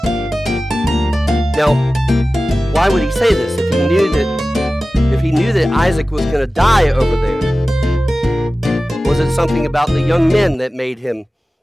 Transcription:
0.03 upright bass G1, steel-string acoustic guitar D3 F3 A#3 D4 G4 F5
0.32 steel-string acoustic guitar D#5
0.45 steel-string acoustic guitar D3 F3 A#3 D4 G4 G5
0.70 steel-string acoustic guitar A#3 D4 G4 A5
0.84 upright bass D2, steel-string acoustic guitar D3 F3 A#3 D4 G4 A#5
1.13 steel-string acoustic guitar D5
1.27 steel-string acoustic guitar D3 F3 A#3 D4 G4 F5
1.54 steel-string acoustic guitar A5
1.67 upright bass C2, steel-string acoustic guitar C3 G3 A#3 E4 G4 A#5
1.95 steel-string acoustic guitar A5
2.08 steel-string acoustic guitar C3 G3 A#3 E4 G4 G5
2.34 steel-string acoustic guitar A#3 E4 G4 F5
2.48 upright bass G1, steel-string acoustic guitar C3 G3 A#3 E4 G4 E5
2.75 steel-string acoustic guitar D5
2.90 steel-string acoustic guitar C3 G3 A#3 E4 G4 C5
3.16 steel-string acoustic guitar B4
3.30 upright bass F2, steel-string acoustic guitar F3 C4 D#4 A4
3.58 steel-string acoustic guitar A#4
3.72 steel-string acoustic guitar F3 C4 D#4 A4 C5
3.97 steel-string acoustic guitar C4 D#4 A4 D5
4.12 upright bass D2, steel-string acoustic guitar D3 A3 C4 F#4 A4 C5
4.39 steel-string acoustic guitar C#5
4.55 steel-string acoustic guitar D3 A3 C4 F#4 A4 D5
4.81 steel-string acoustic guitar D#5
4.95 upright bass C2, steel-string acoustic guitar C3 G3 A#3 E4 G4 E5
5.36 steel-string acoustic guitar C3 G3 A#3 E4 G4
5.63 steel-string acoustic guitar A#3 E4 G4
5.76 upright bass G1, steel-string acoustic guitar C3 G3 A#3 E4 G4
6.18 steel-string acoustic guitar C3 G3 A#3 E4 G4
6.56 upright bass F1, steel-string acoustic guitar F3 C4 F4
6.60 steel-string acoustic guitar D#4 G4 A4
7.00 steel-string acoustic guitar F3 C4 D#4 A4
7.27 steel-string acoustic guitar C4 D#4 A4
7.41 upright bass C2, steel-string acoustic guitar F3 C4 D#4 A4
7.68 steel-string acoustic guitar C5
7.83 steel-string acoustic guitar F3 C4 D#4 A4
8.08 steel-string acoustic guitar A#4
8.23 upright bass A#1, steel-string acoustic guitar D3 F3 A#3 D4 G#4
8.63 steel-string acoustic guitar D3 F3 A#3 D4 G#4 D5
8.90 steel-string acoustic guitar A#3 D4 G#4 C5
9.05 upright bass F1, steel-string acoustic guitar D3 F3 A#3 D4 G#4 A#4
9.48 steel-string acoustic guitar D3 F3 A#3 D4 G#4
9.87 upright bass F1, steel-string acoustic guitar F3 C4 D#4 A4 D#5
10.30 steel-string acoustic guitar F3 C4 D#4 A4

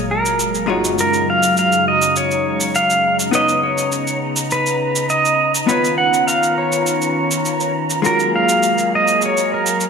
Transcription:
Already playing: analog synth pad A#2 F#3 G#3 F5, hollow-body jazz guitar G#3 F4 F#4 A#4, synth texture A#5, sub drop
0.11 pedal steel guitar A#4
0.25 shaker
0.39 shaker
0.55 shaker
0.66 hollow-body jazz guitar F#2 G#3 D#4 F4 F#4 C#5, analog synth pad F#2 C#3 D#4
0.84 shaker
0.98 pedal steel guitar A#4, shaker
1.13 shaker
1.30 pedal steel guitar F5
1.43 shaker
1.57 pedal steel guitar F5, shaker
1.72 shaker
1.88 pedal steel guitar D#5
2.02 shaker
2.16 pedal steel guitar C#5, shaker
2.31 shaker
2.60 shaker
2.75 pedal steel guitar F5, shaker
2.90 shaker
3.19 shaker
3.31 hollow-body jazz guitar B3 D#4 B4 C#5, analog synth pad B3 A#5, pedal steel guitar D#5, shaker
3.48 shaker
3.63 pedal steel guitar C#5
3.78 shaker
3.92 shaker
4.07 shaker
4.36 shaker
4.51 pedal steel guitar B4, shaker
4.66 shaker
4.96 shaker
5.09 pedal steel guitar D#5, shaker
5.25 shaker
5.55 shaker
5.67 analog synth pad D#3 C#4 F4 B4, hollow-body jazz guitar B3 D#4 F4 C#5, pedal steel guitar B4, shaker
5.84 shaker
5.98 pedal steel guitar F#5
6.14 shaker
6.27 pedal steel guitar F5, shaker
6.43 shaker
6.58 pedal steel guitar C#5
6.72 shaker
6.86 shaker
7.02 shaker
7.31 shaker
7.45 shaker
7.60 shaker
7.90 shaker
8.02 analog synth pad F#3 A#3 G#4 F5, hollow-body jazz guitar G#3 F4 F#4 A#4, shaker
8.06 pedal steel guitar A#4
8.19 shaker
8.36 pedal steel guitar F5
8.49 shaker
8.63 shaker
8.78 shaker
8.95 pedal steel guitar D#5
9.08 shaker
9.21 shaker
9.26 pedal steel guitar C#5
9.37 shaker
9.54 pedal steel guitar A#4
9.66 shaker
9.80 shaker

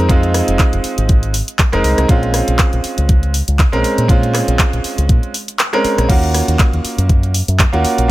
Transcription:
0.00 fingered electric bass F2
0.09 grand piano G#3 C4 D#4 F4, kick, closed hi-hat
0.23 closed hi-hat
0.34 cross-stick, open hi-hat
0.48 fingered electric bass F1, closed hi-hat
0.59 kick, clap, closed hi-hat
0.73 fingered electric bass F1, closed hi-hat
0.84 muted fingered electric bass stroke, open hi-hat
0.98 fingered electric bass G#1, closed hi-hat
1.09 kick, closed hi-hat
1.23 closed hi-hat
1.34 open hi-hat
1.48 closed hi-hat
1.59 kick, clap, closed hi-hat
1.72 fingered electric bass F1, grand piano G#3 C4 D#4 A#4, cross-stick, closed hi-hat
1.84 fingered electric bass C2, open hi-hat
1.98 fingered electric bass C2, cross-stick, closed hi-hat
2.08 fingered electric bass A#1, grand piano G#3 C4 C#4 F4, kick, closed hi-hat
2.23 closed hi-hat
2.34 cross-stick, open hi-hat
2.48 fingered electric bass A#1, closed hi-hat
2.59 kick, clap, closed hi-hat
2.73 fingered electric bass A#1, closed hi-hat
2.84 open hi-hat
2.98 fingered electric bass C#2, closed hi-hat
3.09 kick, closed hi-hat
3.23 closed hi-hat
3.34 open hi-hat
3.48 fingered electric bass C#2, closed hi-hat
3.59 kick, clap, closed hi-hat
3.72 fingered electric bass A#1, grand piano G#3 C4 C#4 A#4, closed hi-hat
3.84 muted fingered electric bass stroke, open hi-hat
3.98 fingered electric bass A#2, closed hi-hat
4.08 grand piano G#3 C4 C#4 F4, kick, closed hi-hat
4.23 closed hi-hat
4.34 cross-stick, clap, open hi-hat
4.48 fingered electric bass A#1, closed hi-hat
4.59 kick, clap, closed hi-hat
4.73 fingered electric bass A#1, closed hi-hat
4.84 open hi-hat
4.98 fingered electric bass C#2, closed hi-hat
5.09 fingered electric bass A#2, kick, closed hi-hat
5.23 closed hi-hat
5.34 open hi-hat
5.48 closed hi-hat
5.59 clap, closed hi-hat
5.73 grand piano G#3 C4 C#4 A#4, cross-stick, closed hi-hat
5.84 muted fingered electric bass stroke, open hi-hat
5.98 fingered electric bass A#1, cross-stick, closed hi-hat
6.09 fingered electric bass D#2, grand piano A#3 C#4 F4 F#4, kick, closed hi-hat, crash
6.23 closed hi-hat
6.34 cross-stick, open hi-hat
6.48 fingered electric bass D#2, closed hi-hat
6.59 kick, clap, closed hi-hat
6.73 fingered electric bass D#2, closed hi-hat
6.85 muted fingered electric bass stroke, open hi-hat
6.98 fingered electric bass F#2, closed hi-hat
7.09 kick, closed hi-hat
7.23 closed hi-hat
7.34 open hi-hat
7.48 fingered electric bass F#2, closed hi-hat
7.59 kick, clap, closed hi-hat
7.73 fingered electric bass D#2, grand piano A#3 C#4 F4 F#4, closed hi-hat
7.84 muted fingered electric bass stroke, open hi-hat
7.98 fingered electric bass A#1, closed hi-hat

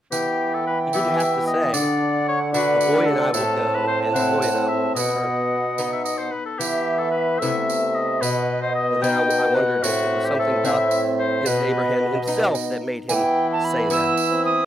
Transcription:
0.11 lute E3, bassoon E3 B3, oboe G4, recorder G5, tambourine
0.54 oboe A4
0.67 oboe B4
0.93 bassoon B3, lute B3 G4, oboe E5, tambourine
1.20 tambourine
1.47 oboe D#5
1.73 lute D3, bassoon D3 D4, oboe D5, recorder F#5, tambourine
2.28 oboe C#5
2.53 lute A3 D4 F#4, bassoon D4, oboe B4, recorder F#5, tambourine
2.81 tambourine
3.06 oboe A4
3.32 bassoon A2 C4, lute A2, oboe A4, recorder A5, tambourine
3.75 oboe B4
3.88 oboe C5
4.14 lute A3 C4 E4, oboe F#5, tambourine
4.42 tambourine
4.69 oboe E5
4.95 lute B2, bassoon B2 B3, oboe D#5, recorder F#5, tambourine
5.78 lute B3 D#4, tambourine
5.93 oboe E5
6.05 oboe D#5, tambourine
6.18 oboe C5
6.31 oboe B4
6.46 oboe A4
6.58 lute E3, bassoon E3 B3, oboe G4, recorder E5, tambourine
6.99 oboe A4
7.11 oboe B4
7.39 bassoon C3 A3, lute C3 B3 E4, oboe E5, recorder E5, tambourine
7.70 tambourine
7.95 oboe D#5
8.21 lute B2, bassoon B2 B3, oboe B4, recorder D#5, tambourine
8.62 oboe C5
8.75 oboe D#5
9.02 bassoon B3, lute B3 D#4, oboe G5, tambourine
9.30 tambourine
9.55 oboe F#5
9.83 lute A2, bassoon A2 C4, oboe F#4, recorder E5, tambourine
10.25 oboe G4
10.39 oboe A4
10.64 lute A3 C4 E4, oboe E5, tambourine
10.91 tambourine
11.19 oboe C5
11.46 bassoon B2 B3, lute B2, oboe B4, recorder D#5, tambourine
12.27 lute B3 D#4, tambourine
12.55 tambourine
13.09 lute E3, bassoon E3 B3, oboe E4, recorder G#5, tambourine
13.14 recorder G5
13.52 recorder A5
13.64 recorder B5
13.90 bassoon B3, lute B3 E4, oboe E4, recorder E6, tambourine
14.17 tambourine
14.32 bassoon C4
14.45 recorder D#6

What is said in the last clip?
He didn't have to say, The boy and I will go, and the boy and I will return. So then I, I wondered if it was something about him, Abraham himself that made him say that.